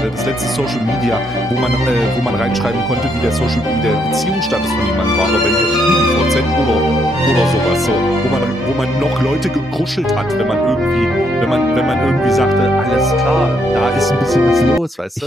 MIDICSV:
0, 0, Header, 1, 10, 480
1, 0, Start_track
1, 0, Key_signature, -3, "minor"
1, 0, Tempo, 464756
1, 175, Time_signature, 6, 3, 24, 8
1, 7373, Tempo, 483481
1, 10733, Tempo, 468750
1, 15089, End_track
2, 0, Start_track
2, 0, Title_t, "Violin section"
2, 0, Program_c, 0, 48
2, 173, Note_on_c, 0, 75, 72
2, 528, Note_off_c, 0, 75, 0
2, 547, Note_on_c, 0, 74, 61
2, 657, Note_on_c, 0, 77, 68
2, 662, Note_off_c, 0, 74, 0
2, 893, Note_on_c, 0, 79, 69
2, 898, Note_off_c, 0, 77, 0
2, 1604, Note_off_c, 0, 79, 0
2, 1620, Note_on_c, 0, 84, 83
2, 1860, Note_off_c, 0, 84, 0
2, 1861, Note_on_c, 0, 82, 76
2, 2094, Note_on_c, 0, 77, 70
2, 2095, Note_off_c, 0, 82, 0
2, 2337, Note_off_c, 0, 77, 0
2, 2337, Note_on_c, 0, 79, 58
2, 2698, Note_off_c, 0, 79, 0
2, 2710, Note_on_c, 0, 80, 73
2, 2813, Note_on_c, 0, 79, 69
2, 2822, Note_off_c, 0, 80, 0
2, 3050, Note_off_c, 0, 79, 0
2, 3059, Note_on_c, 0, 77, 80
2, 3405, Note_on_c, 0, 75, 64
2, 3417, Note_off_c, 0, 77, 0
2, 3519, Note_on_c, 0, 77, 75
2, 3527, Note_off_c, 0, 75, 0
2, 3760, Note_on_c, 0, 79, 75
2, 3764, Note_off_c, 0, 77, 0
2, 4465, Note_off_c, 0, 79, 0
2, 4467, Note_on_c, 0, 81, 92
2, 4835, Note_off_c, 0, 81, 0
2, 4840, Note_on_c, 0, 83, 65
2, 4954, Note_on_c, 0, 84, 80
2, 4962, Note_off_c, 0, 83, 0
2, 5036, Note_off_c, 0, 84, 0
2, 5200, Note_on_c, 0, 86, 83
2, 5438, Note_on_c, 0, 89, 89
2, 5439, Note_off_c, 0, 86, 0
2, 5917, Note_on_c, 0, 87, 98
2, 5922, Note_off_c, 0, 89, 0
2, 6275, Note_on_c, 0, 86, 74
2, 6279, Note_off_c, 0, 87, 0
2, 6389, Note_on_c, 0, 84, 87
2, 6398, Note_off_c, 0, 86, 0
2, 6637, Note_off_c, 0, 84, 0
2, 6640, Note_on_c, 0, 79, 73
2, 7354, Note_off_c, 0, 79, 0
2, 7369, Note_on_c, 0, 82, 105
2, 7587, Note_on_c, 0, 80, 79
2, 7599, Note_off_c, 0, 82, 0
2, 7829, Note_on_c, 0, 77, 80
2, 7832, Note_off_c, 0, 80, 0
2, 8073, Note_off_c, 0, 77, 0
2, 8074, Note_on_c, 0, 79, 69
2, 8316, Note_off_c, 0, 79, 0
2, 8327, Note_on_c, 0, 77, 59
2, 8560, Note_on_c, 0, 74, 56
2, 8561, Note_off_c, 0, 77, 0
2, 8805, Note_off_c, 0, 74, 0
2, 8808, Note_on_c, 0, 72, 62
2, 9521, Note_off_c, 0, 72, 0
2, 10247, Note_on_c, 0, 68, 66
2, 10472, Note_off_c, 0, 68, 0
2, 10488, Note_on_c, 0, 67, 49
2, 10717, Note_on_c, 0, 63, 45
2, 10722, Note_off_c, 0, 67, 0
2, 10798, Note_off_c, 0, 63, 0
2, 10963, Note_on_c, 0, 65, 48
2, 11323, Note_off_c, 0, 65, 0
2, 11325, Note_on_c, 0, 67, 52
2, 11451, Note_on_c, 0, 65, 53
2, 11452, Note_off_c, 0, 67, 0
2, 11686, Note_on_c, 0, 63, 55
2, 11697, Note_off_c, 0, 65, 0
2, 12047, Note_off_c, 0, 63, 0
2, 12047, Note_on_c, 0, 62, 47
2, 12163, Note_on_c, 0, 65, 54
2, 12171, Note_off_c, 0, 62, 0
2, 12410, Note_off_c, 0, 65, 0
2, 12421, Note_on_c, 0, 67, 49
2, 13126, Note_off_c, 0, 67, 0
2, 13138, Note_on_c, 0, 79, 51
2, 13817, Note_off_c, 0, 79, 0
2, 13857, Note_on_c, 0, 79, 49
2, 14560, Note_off_c, 0, 79, 0
2, 14586, Note_on_c, 0, 79, 57
2, 15089, Note_off_c, 0, 79, 0
2, 15089, End_track
3, 0, Start_track
3, 0, Title_t, "Flute section"
3, 0, Program_c, 1, 73
3, 10251, Note_on_c, 1, 75, 45
3, 10928, Note_off_c, 1, 75, 0
3, 10956, Note_on_c, 1, 77, 48
3, 11677, Note_off_c, 1, 77, 0
3, 11693, Note_on_c, 1, 79, 53
3, 12401, Note_off_c, 1, 79, 0
3, 12417, Note_on_c, 1, 79, 64
3, 13569, Note_off_c, 1, 79, 0
3, 13863, Note_on_c, 1, 71, 56
3, 14563, Note_off_c, 1, 71, 0
3, 14586, Note_on_c, 1, 72, 55
3, 15089, Note_off_c, 1, 72, 0
3, 15089, End_track
4, 0, Start_track
4, 0, Title_t, "Violin section"
4, 0, Program_c, 2, 48
4, 179, Note_on_c, 2, 74, 53
4, 181, Note_on_c, 2, 65, 49
4, 261, Note_off_c, 2, 74, 0
4, 264, Note_off_c, 2, 65, 0
4, 415, Note_on_c, 2, 65, 48
4, 415, Note_on_c, 2, 74, 42
4, 497, Note_off_c, 2, 74, 0
4, 498, Note_off_c, 2, 65, 0
4, 662, Note_on_c, 2, 65, 45
4, 665, Note_on_c, 2, 74, 46
4, 744, Note_off_c, 2, 65, 0
4, 747, Note_off_c, 2, 74, 0
4, 904, Note_on_c, 2, 65, 49
4, 905, Note_on_c, 2, 74, 47
4, 987, Note_off_c, 2, 65, 0
4, 988, Note_off_c, 2, 74, 0
4, 1141, Note_on_c, 2, 65, 47
4, 1145, Note_on_c, 2, 74, 45
4, 1224, Note_off_c, 2, 65, 0
4, 1228, Note_off_c, 2, 74, 0
4, 1379, Note_on_c, 2, 74, 50
4, 1384, Note_on_c, 2, 65, 49
4, 1462, Note_off_c, 2, 74, 0
4, 1467, Note_off_c, 2, 65, 0
4, 1606, Note_on_c, 2, 72, 48
4, 1609, Note_on_c, 2, 67, 52
4, 1689, Note_off_c, 2, 72, 0
4, 1692, Note_off_c, 2, 67, 0
4, 1840, Note_on_c, 2, 72, 47
4, 1844, Note_on_c, 2, 67, 44
4, 1922, Note_off_c, 2, 72, 0
4, 1927, Note_off_c, 2, 67, 0
4, 2096, Note_on_c, 2, 67, 47
4, 2099, Note_on_c, 2, 72, 49
4, 2178, Note_off_c, 2, 67, 0
4, 2182, Note_off_c, 2, 72, 0
4, 2330, Note_on_c, 2, 67, 49
4, 2332, Note_on_c, 2, 71, 48
4, 2413, Note_off_c, 2, 67, 0
4, 2415, Note_off_c, 2, 71, 0
4, 2571, Note_on_c, 2, 71, 46
4, 2572, Note_on_c, 2, 67, 46
4, 2654, Note_off_c, 2, 67, 0
4, 2654, Note_off_c, 2, 71, 0
4, 2810, Note_on_c, 2, 71, 53
4, 2813, Note_on_c, 2, 67, 48
4, 2893, Note_off_c, 2, 71, 0
4, 2895, Note_off_c, 2, 67, 0
4, 3046, Note_on_c, 2, 72, 50
4, 3048, Note_on_c, 2, 67, 50
4, 3128, Note_off_c, 2, 72, 0
4, 3130, Note_off_c, 2, 67, 0
4, 3287, Note_on_c, 2, 72, 45
4, 3291, Note_on_c, 2, 67, 46
4, 3370, Note_off_c, 2, 72, 0
4, 3373, Note_off_c, 2, 67, 0
4, 3519, Note_on_c, 2, 72, 45
4, 3521, Note_on_c, 2, 67, 49
4, 3602, Note_off_c, 2, 72, 0
4, 3604, Note_off_c, 2, 67, 0
4, 3756, Note_on_c, 2, 72, 53
4, 3757, Note_on_c, 2, 67, 53
4, 3839, Note_off_c, 2, 72, 0
4, 3840, Note_off_c, 2, 67, 0
4, 3987, Note_on_c, 2, 67, 50
4, 3998, Note_on_c, 2, 72, 50
4, 4070, Note_off_c, 2, 67, 0
4, 4080, Note_off_c, 2, 72, 0
4, 4233, Note_on_c, 2, 72, 52
4, 4234, Note_on_c, 2, 67, 53
4, 4315, Note_off_c, 2, 72, 0
4, 4316, Note_off_c, 2, 67, 0
4, 4467, Note_on_c, 2, 74, 52
4, 4475, Note_off_c, 2, 74, 0
4, 4475, Note_on_c, 2, 74, 57
4, 5157, Note_off_c, 2, 74, 0
4, 5196, Note_on_c, 2, 74, 63
4, 5199, Note_on_c, 2, 71, 59
4, 5923, Note_off_c, 2, 71, 0
4, 5936, Note_on_c, 2, 72, 60
4, 6610, Note_off_c, 2, 74, 0
4, 6634, Note_off_c, 2, 72, 0
4, 6646, Note_on_c, 2, 72, 56
4, 6648, Note_off_c, 2, 72, 0
4, 6648, Note_on_c, 2, 72, 63
4, 6880, Note_on_c, 2, 70, 66
4, 6884, Note_off_c, 2, 72, 0
4, 7124, Note_on_c, 2, 72, 63
4, 7125, Note_off_c, 2, 70, 0
4, 7383, Note_on_c, 2, 74, 59
4, 8063, Note_off_c, 2, 74, 0
4, 8075, Note_on_c, 2, 74, 51
4, 8076, Note_off_c, 2, 72, 0
4, 8076, Note_on_c, 2, 71, 52
4, 8789, Note_off_c, 2, 74, 0
4, 8803, Note_on_c, 2, 75, 44
4, 8804, Note_on_c, 2, 67, 47
4, 8805, Note_off_c, 2, 71, 0
4, 10029, Note_off_c, 2, 67, 0
4, 10053, Note_off_c, 2, 75, 0
4, 10249, Note_on_c, 2, 68, 59
4, 10328, Note_off_c, 2, 68, 0
4, 10490, Note_on_c, 2, 67, 39
4, 10569, Note_off_c, 2, 67, 0
4, 10738, Note_on_c, 2, 63, 46
4, 10820, Note_off_c, 2, 63, 0
4, 10978, Note_on_c, 2, 65, 46
4, 11325, Note_on_c, 2, 67, 47
4, 11331, Note_off_c, 2, 65, 0
4, 11436, Note_on_c, 2, 65, 52
4, 11451, Note_off_c, 2, 67, 0
4, 11684, Note_off_c, 2, 65, 0
4, 11699, Note_on_c, 2, 63, 52
4, 12043, Note_on_c, 2, 62, 46
4, 12053, Note_off_c, 2, 63, 0
4, 12157, Note_on_c, 2, 65, 49
4, 12171, Note_off_c, 2, 62, 0
4, 12239, Note_off_c, 2, 65, 0
4, 12404, Note_on_c, 2, 67, 55
4, 13117, Note_off_c, 2, 67, 0
4, 13135, Note_on_c, 2, 75, 49
4, 13816, Note_off_c, 2, 75, 0
4, 13861, Note_on_c, 2, 74, 47
4, 14576, Note_off_c, 2, 74, 0
4, 14576, Note_on_c, 2, 75, 53
4, 15089, Note_off_c, 2, 75, 0
4, 15089, End_track
5, 0, Start_track
5, 0, Title_t, "Oboe"
5, 0, Program_c, 3, 68
5, 10253, Note_on_c, 3, 68, 58
5, 10486, Note_on_c, 3, 67, 45
5, 10501, Note_off_c, 3, 68, 0
5, 10724, Note_off_c, 3, 67, 0
5, 10730, Note_on_c, 3, 63, 49
5, 10968, Note_off_c, 3, 63, 0
5, 10985, Note_on_c, 3, 65, 48
5, 11328, Note_off_c, 3, 65, 0
5, 11334, Note_on_c, 3, 67, 50
5, 11389, Note_off_c, 3, 67, 0
5, 11461, Note_on_c, 3, 65, 47
5, 11701, Note_on_c, 3, 63, 55
5, 11716, Note_off_c, 3, 65, 0
5, 12055, Note_on_c, 3, 62, 45
5, 12071, Note_off_c, 3, 63, 0
5, 12173, Note_off_c, 3, 62, 0
5, 12179, Note_on_c, 3, 65, 54
5, 12414, Note_off_c, 3, 65, 0
5, 12418, Note_on_c, 3, 67, 56
5, 13124, Note_off_c, 3, 67, 0
5, 13141, Note_on_c, 3, 75, 46
5, 13859, Note_on_c, 3, 74, 49
5, 13875, Note_off_c, 3, 75, 0
5, 14576, Note_on_c, 3, 75, 51
5, 14592, Note_off_c, 3, 74, 0
5, 15089, Note_off_c, 3, 75, 0
5, 15089, End_track
6, 0, Start_track
6, 0, Title_t, "French horn section"
6, 0, Program_c, 4, 60
6, 10250, Note_on_c, 4, 68, 65
6, 10358, Note_off_c, 4, 68, 0
6, 10484, Note_on_c, 4, 67, 45
6, 10720, Note_off_c, 4, 67, 0
6, 10728, Note_on_c, 4, 63, 53
6, 10838, Note_off_c, 4, 63, 0
6, 10974, Note_on_c, 4, 65, 54
6, 11329, Note_off_c, 4, 65, 0
6, 11346, Note_on_c, 4, 67, 55
6, 11460, Note_off_c, 4, 67, 0
6, 11463, Note_on_c, 4, 65, 53
6, 11691, Note_on_c, 4, 63, 58
6, 11698, Note_off_c, 4, 65, 0
6, 12049, Note_off_c, 4, 63, 0
6, 12068, Note_on_c, 4, 62, 55
6, 12120, Note_off_c, 4, 62, 0
6, 12175, Note_on_c, 4, 65, 55
6, 12411, Note_off_c, 4, 65, 0
6, 12418, Note_on_c, 4, 67, 63
6, 13124, Note_off_c, 4, 67, 0
6, 13137, Note_on_c, 4, 72, 71
6, 13245, Note_off_c, 4, 72, 0
6, 13380, Note_on_c, 4, 70, 69
6, 13615, Note_off_c, 4, 70, 0
6, 13625, Note_on_c, 4, 65, 61
6, 13731, Note_off_c, 4, 65, 0
6, 13861, Note_on_c, 4, 67, 57
6, 14212, Note_off_c, 4, 67, 0
6, 14236, Note_on_c, 4, 68, 69
6, 14344, Note_off_c, 4, 68, 0
6, 14344, Note_on_c, 4, 67, 66
6, 14578, Note_off_c, 4, 67, 0
6, 14584, Note_on_c, 4, 65, 72
6, 14928, Note_off_c, 4, 65, 0
6, 14947, Note_on_c, 4, 63, 65
6, 15055, Note_off_c, 4, 63, 0
6, 15056, Note_on_c, 4, 65, 68
6, 15089, Note_off_c, 4, 65, 0
6, 15089, End_track
7, 0, Start_track
7, 0, Title_t, "Viola section"
7, 0, Program_c, 5, 48
7, 171, Note_on_c, 5, 62, 54
7, 172, Note_on_c, 5, 55, 56
7, 254, Note_off_c, 5, 55, 0
7, 254, Note_off_c, 5, 62, 0
7, 412, Note_on_c, 5, 55, 46
7, 418, Note_on_c, 5, 62, 46
7, 495, Note_off_c, 5, 55, 0
7, 500, Note_off_c, 5, 62, 0
7, 658, Note_on_c, 5, 55, 45
7, 659, Note_on_c, 5, 62, 44
7, 741, Note_off_c, 5, 55, 0
7, 742, Note_off_c, 5, 62, 0
7, 895, Note_on_c, 5, 55, 52
7, 895, Note_on_c, 5, 62, 47
7, 977, Note_off_c, 5, 55, 0
7, 978, Note_off_c, 5, 62, 0
7, 1138, Note_on_c, 5, 55, 45
7, 1142, Note_on_c, 5, 62, 44
7, 1221, Note_off_c, 5, 55, 0
7, 1224, Note_off_c, 5, 62, 0
7, 1376, Note_on_c, 5, 62, 48
7, 1379, Note_on_c, 5, 55, 48
7, 1459, Note_off_c, 5, 62, 0
7, 1462, Note_off_c, 5, 55, 0
7, 1620, Note_on_c, 5, 55, 55
7, 1627, Note_on_c, 5, 63, 51
7, 1703, Note_off_c, 5, 55, 0
7, 1709, Note_off_c, 5, 63, 0
7, 1857, Note_on_c, 5, 63, 48
7, 1859, Note_on_c, 5, 55, 45
7, 1940, Note_off_c, 5, 63, 0
7, 1942, Note_off_c, 5, 55, 0
7, 2105, Note_on_c, 5, 63, 44
7, 2108, Note_on_c, 5, 55, 45
7, 2187, Note_off_c, 5, 63, 0
7, 2191, Note_off_c, 5, 55, 0
7, 2343, Note_on_c, 5, 62, 52
7, 2348, Note_on_c, 5, 55, 50
7, 2426, Note_off_c, 5, 62, 0
7, 2430, Note_off_c, 5, 55, 0
7, 2581, Note_on_c, 5, 62, 46
7, 2584, Note_on_c, 5, 55, 45
7, 2664, Note_off_c, 5, 62, 0
7, 2667, Note_off_c, 5, 55, 0
7, 2815, Note_on_c, 5, 55, 49
7, 2821, Note_on_c, 5, 62, 47
7, 2898, Note_off_c, 5, 55, 0
7, 2903, Note_off_c, 5, 62, 0
7, 3065, Note_on_c, 5, 60, 56
7, 3066, Note_on_c, 5, 63, 54
7, 3148, Note_off_c, 5, 60, 0
7, 3148, Note_off_c, 5, 63, 0
7, 3301, Note_on_c, 5, 60, 48
7, 3304, Note_on_c, 5, 63, 50
7, 3384, Note_off_c, 5, 60, 0
7, 3386, Note_off_c, 5, 63, 0
7, 3540, Note_on_c, 5, 60, 49
7, 3541, Note_on_c, 5, 63, 49
7, 3622, Note_off_c, 5, 60, 0
7, 3623, Note_off_c, 5, 63, 0
7, 3771, Note_on_c, 5, 63, 56
7, 3773, Note_on_c, 5, 60, 54
7, 3854, Note_off_c, 5, 63, 0
7, 3855, Note_off_c, 5, 60, 0
7, 4013, Note_on_c, 5, 63, 52
7, 4016, Note_on_c, 5, 60, 49
7, 4096, Note_off_c, 5, 63, 0
7, 4099, Note_off_c, 5, 60, 0
7, 4246, Note_on_c, 5, 63, 55
7, 4249, Note_on_c, 5, 60, 53
7, 4329, Note_off_c, 5, 63, 0
7, 4332, Note_off_c, 5, 60, 0
7, 4486, Note_on_c, 5, 62, 66
7, 4489, Note_on_c, 5, 65, 69
7, 5884, Note_off_c, 5, 62, 0
7, 5922, Note_on_c, 5, 60, 69
7, 6604, Note_off_c, 5, 65, 0
7, 6633, Note_on_c, 5, 63, 62
7, 6636, Note_on_c, 5, 67, 61
7, 6642, Note_off_c, 5, 60, 0
7, 7352, Note_off_c, 5, 67, 0
7, 7363, Note_on_c, 5, 62, 63
7, 7365, Note_off_c, 5, 63, 0
7, 7369, Note_on_c, 5, 65, 67
7, 8061, Note_off_c, 5, 62, 0
7, 8076, Note_on_c, 5, 59, 58
7, 8790, Note_off_c, 5, 59, 0
7, 8803, Note_on_c, 5, 60, 49
7, 8804, Note_on_c, 5, 63, 48
7, 8805, Note_off_c, 5, 65, 0
7, 10029, Note_off_c, 5, 63, 0
7, 10053, Note_off_c, 5, 60, 0
7, 10249, Note_on_c, 5, 56, 62
7, 10329, Note_off_c, 5, 56, 0
7, 10491, Note_on_c, 5, 55, 46
7, 10724, Note_off_c, 5, 55, 0
7, 10729, Note_on_c, 5, 51, 43
7, 10967, Note_off_c, 5, 51, 0
7, 10973, Note_on_c, 5, 53, 50
7, 11328, Note_off_c, 5, 53, 0
7, 11339, Note_on_c, 5, 55, 46
7, 11458, Note_on_c, 5, 53, 52
7, 11459, Note_off_c, 5, 55, 0
7, 11540, Note_off_c, 5, 53, 0
7, 11704, Note_on_c, 5, 51, 52
7, 12056, Note_off_c, 5, 51, 0
7, 12064, Note_on_c, 5, 50, 43
7, 12178, Note_on_c, 5, 53, 52
7, 12179, Note_off_c, 5, 50, 0
7, 12413, Note_off_c, 5, 53, 0
7, 12416, Note_on_c, 5, 55, 64
7, 13123, Note_off_c, 5, 55, 0
7, 13135, Note_on_c, 5, 60, 52
7, 13816, Note_off_c, 5, 60, 0
7, 13848, Note_on_c, 5, 59, 49
7, 14569, Note_off_c, 5, 59, 0
7, 14570, Note_on_c, 5, 60, 57
7, 15089, Note_off_c, 5, 60, 0
7, 15089, End_track
8, 0, Start_track
8, 0, Title_t, "Bassoon"
8, 0, Program_c, 6, 70
8, 10255, Note_on_c, 6, 56, 65
8, 10476, Note_off_c, 6, 56, 0
8, 10497, Note_on_c, 6, 55, 44
8, 10603, Note_off_c, 6, 55, 0
8, 10723, Note_on_c, 6, 51, 48
8, 10964, Note_off_c, 6, 51, 0
8, 10974, Note_on_c, 6, 53, 48
8, 11327, Note_on_c, 6, 55, 48
8, 11342, Note_off_c, 6, 53, 0
8, 11448, Note_off_c, 6, 55, 0
8, 11454, Note_on_c, 6, 53, 50
8, 11689, Note_off_c, 6, 53, 0
8, 11695, Note_on_c, 6, 51, 56
8, 12047, Note_off_c, 6, 51, 0
8, 12053, Note_on_c, 6, 50, 49
8, 12169, Note_on_c, 6, 53, 55
8, 12184, Note_off_c, 6, 50, 0
8, 12415, Note_on_c, 6, 55, 57
8, 12430, Note_off_c, 6, 53, 0
8, 13126, Note_off_c, 6, 55, 0
8, 13132, Note_on_c, 6, 55, 45
8, 13853, Note_on_c, 6, 59, 48
8, 13869, Note_off_c, 6, 55, 0
8, 14567, Note_off_c, 6, 59, 0
8, 14573, Note_on_c, 6, 60, 59
8, 15089, Note_off_c, 6, 60, 0
8, 15089, End_track
9, 0, Start_track
9, 0, Title_t, "Cello section"
9, 0, Program_c, 7, 48
9, 174, Note_on_c, 7, 47, 64
9, 812, Note_off_c, 7, 47, 0
9, 899, Note_on_c, 7, 47, 60
9, 1536, Note_off_c, 7, 47, 0
9, 1624, Note_on_c, 7, 48, 57
9, 2257, Note_off_c, 7, 48, 0
9, 2341, Note_on_c, 7, 43, 64
9, 2974, Note_off_c, 7, 43, 0
9, 3059, Note_on_c, 7, 39, 60
9, 3689, Note_off_c, 7, 39, 0
9, 3772, Note_on_c, 7, 39, 68
9, 4401, Note_off_c, 7, 39, 0
9, 4489, Note_on_c, 7, 38, 65
9, 5886, Note_off_c, 7, 38, 0
9, 5919, Note_on_c, 7, 39, 63
9, 7338, Note_off_c, 7, 39, 0
9, 7371, Note_on_c, 7, 41, 61
9, 8064, Note_off_c, 7, 41, 0
9, 8079, Note_on_c, 7, 43, 58
9, 8806, Note_off_c, 7, 43, 0
9, 8806, Note_on_c, 7, 48, 49
9, 10055, Note_off_c, 7, 48, 0
9, 10249, Note_on_c, 7, 44, 62
9, 10473, Note_off_c, 7, 44, 0
9, 10489, Note_on_c, 7, 43, 48
9, 10728, Note_off_c, 7, 43, 0
9, 10730, Note_on_c, 7, 39, 51
9, 10966, Note_on_c, 7, 41, 49
9, 10973, Note_off_c, 7, 39, 0
9, 11324, Note_on_c, 7, 43, 45
9, 11325, Note_off_c, 7, 41, 0
9, 11450, Note_on_c, 7, 41, 46
9, 11451, Note_off_c, 7, 43, 0
9, 11691, Note_off_c, 7, 41, 0
9, 11694, Note_on_c, 7, 39, 46
9, 12051, Note_off_c, 7, 39, 0
9, 12053, Note_on_c, 7, 38, 45
9, 12168, Note_on_c, 7, 41, 53
9, 12174, Note_off_c, 7, 38, 0
9, 12408, Note_off_c, 7, 41, 0
9, 12412, Note_on_c, 7, 43, 57
9, 13121, Note_off_c, 7, 43, 0
9, 13133, Note_on_c, 7, 48, 47
9, 13815, Note_off_c, 7, 48, 0
9, 13855, Note_on_c, 7, 43, 50
9, 14571, Note_on_c, 7, 39, 58
9, 14573, Note_off_c, 7, 43, 0
9, 15089, Note_off_c, 7, 39, 0
9, 15089, End_track
10, 0, Start_track
10, 0, Title_t, "Double bass section"
10, 0, Program_c, 8, 48
10, 170, Note_on_c, 8, 35, 66
10, 810, Note_off_c, 8, 35, 0
10, 897, Note_on_c, 8, 35, 61
10, 1535, Note_off_c, 8, 35, 0
10, 1619, Note_on_c, 8, 36, 61
10, 2254, Note_off_c, 8, 36, 0
10, 2343, Note_on_c, 8, 31, 58
10, 2975, Note_off_c, 8, 31, 0
10, 3054, Note_on_c, 8, 39, 65
10, 3686, Note_off_c, 8, 39, 0
10, 3772, Note_on_c, 8, 39, 66
10, 4401, Note_off_c, 8, 39, 0
10, 4481, Note_on_c, 8, 38, 64
10, 5882, Note_off_c, 8, 38, 0
10, 5923, Note_on_c, 8, 39, 70
10, 7340, Note_off_c, 8, 39, 0
10, 7367, Note_on_c, 8, 29, 62
10, 8062, Note_off_c, 8, 29, 0
10, 8072, Note_on_c, 8, 31, 55
10, 8802, Note_on_c, 8, 36, 51
10, 8803, Note_off_c, 8, 31, 0
10, 10053, Note_off_c, 8, 36, 0
10, 10254, Note_on_c, 8, 32, 61
10, 10475, Note_off_c, 8, 32, 0
10, 10486, Note_on_c, 8, 31, 47
10, 10724, Note_on_c, 8, 39, 51
10, 10726, Note_off_c, 8, 31, 0
10, 10970, Note_off_c, 8, 39, 0
10, 10970, Note_on_c, 8, 29, 49
10, 11327, Note_off_c, 8, 29, 0
10, 11446, Note_on_c, 8, 29, 54
10, 11690, Note_off_c, 8, 29, 0
10, 11695, Note_on_c, 8, 39, 53
10, 12051, Note_off_c, 8, 39, 0
10, 12177, Note_on_c, 8, 29, 55
10, 12410, Note_on_c, 8, 31, 59
10, 12412, Note_off_c, 8, 29, 0
10, 13120, Note_off_c, 8, 31, 0
10, 13131, Note_on_c, 8, 36, 54
10, 13814, Note_off_c, 8, 36, 0
10, 13859, Note_on_c, 8, 31, 54
10, 14571, Note_on_c, 8, 39, 58
10, 14575, Note_off_c, 8, 31, 0
10, 15089, Note_off_c, 8, 39, 0
10, 15089, End_track
0, 0, End_of_file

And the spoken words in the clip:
Ne? Das letzte Social Media, wo man, äh, wo man reinschreiben konnte, wie der Social, wie der Beziehungsstatus von jemandem war, war bei mir StudiVZ oder oder sowas so, wo man wo man noch Leute gegruschelt hat, wenn man irgendwie, wenn man wenn man irgendwie sagte, alles klar, da ist ein bisschen was los, weißt du?